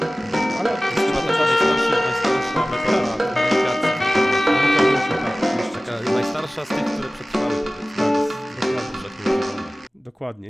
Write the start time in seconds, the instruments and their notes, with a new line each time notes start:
0.02 upright bass D#2, cowbell, high conga, low conga, long guiro
0.18 upright bass G2, high conga
0.33 upright bass G2, nylon-string guitar C4 D#4 A#4, cowbell, high conga, low conga, short guiro
0.50 high conga, short guiro
0.65 upright bass G1, cowbell, high conga, long guiro
0.82 tenor saxophone G4
0.96 nylon-string guitar A#3 D4 G4, tenor saxophone G4, cowbell, high conga, short guiro
1.13 short guiro
1.29 upright bass A#1, tenor saxophone A#4, cowbell, high conga, low conga, long guiro
1.45 upright bass D2
1.60 upright bass D2, nylon-string guitar A#3 D4 G4, cowbell, high conga, low timbale, short guiro
1.77 short guiro
1.92 upright bass C2, tenor saxophone A#4, cowbell, high conga, long guiro
2.24 nylon-string guitar C4 D#4 G4, tenor saxophone G4, cowbell, high conga, short guiro
2.41 short guiro
2.56 upright bass D#2, tenor saxophone F4, cowbell, high conga, low conga, long guiro
2.72 upright bass G2, tenor saxophone D#4
2.88 upright bass G2, nylon-string guitar C4 D#4 G4, cowbell, high conga, low timbale, short guiro
3.04 high conga, short guiro
3.19 upright bass C2, cowbell, high conga, long guiro
3.36 tenor saxophone D#4
3.51 nylon-string guitar C4 D#4 G4, cowbell, high conga, short guiro
3.68 short guiro
3.83 upright bass D#2, tenor saxophone D#4, cowbell, high conga, low conga, long guiro
3.99 upright bass G2, tenor saxophone G4
4.14 upright bass G2, nylon-string guitar C4 D#4 G4, cowbell, high conga, low timbale, short guiro
4.31 tenor saxophone G4, short guiro
4.47 upright bass C2, cowbell, high conga, high timbale, long guiro
4.63 high timbale
4.78 nylon-string guitar C4 D#4 G4, cowbell, high conga, high timbale, short guiro
4.95 short guiro
5.11 upright bass D#2, cowbell, high conga, low conga, low timbale, long guiro
5.27 upright bass G2, high conga, low timbale
5.42 upright bass G2, nylon-string guitar C4 D#4 F4, cowbell, high conga, short guiro
5.59 low timbale, short guiro
5.74 upright bass G2, high conga, high timbale, long guiro
6.06 nylon-string guitar A#3 D4 G4, high conga, high timbale, short guiro
6.23 high timbale, short guiro
6.38 upright bass D2, high conga, high timbale, long guiro
6.70 upright bass D2, nylon-string guitar A#3 D4 A#4, high conga, high timbale, low timbale, short guiro
6.86 high conga, high timbale, short guiro
7.02 upright bass D2, high conga, high timbale, long guiro
7.33 nylon-string guitar A3 D4 F#4, high conga, high timbale, short guiro
7.50 high timbale, short guiro
7.66 upright bass A1, high conga, high timbale, long guiro
7.82 high conga
7.98 upright bass A1, nylon-string guitar A3 D4 A4, high conga, high timbale, short guiro
8.14 high timbale, short guiro
8.30 upright bass C2, high conga, high timbale, long guiro
8.62 nylon-string guitar C4 D#4 G4, high conga, high timbale, short guiro
8.78 high timbale, short guiro
8.94 upright bass G2, high conga, high timbale, long guiro
9.25 upright bass G2, nylon-string guitar C4 D#4 G4, high conga, high timbale, low timbale, short guiro
9.42 high timbale, short guiro
9.58 upright bass D2, high conga, high timbale, long guiro